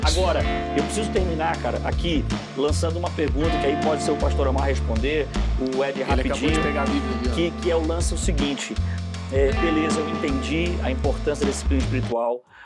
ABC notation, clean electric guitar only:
X:1
M:4/4
L:1/8
Q:"Swing 16ths" 1/4=79
K:Ddor
V:1 name="Clean electric guitar"
z [D,A,CF]6- [D,A,CF]- | [D,A,CF] [D,A,CF]6- [D,A,CF] | z [A,B,G]6- [A,B,G]- | [A,B,G] [A,B,G]6- [A,B,G] |]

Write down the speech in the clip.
Agora, eu preciso terminar, cara, aqui lançando uma pergunta que aí pode ser o pastor Amar responder, o Ed Ele acabou de rapidinho, pegar a Bíblia ali, ó. que, que é o lance o seguinte. é, beleza, eu entendi a importância da disciplina espiritual,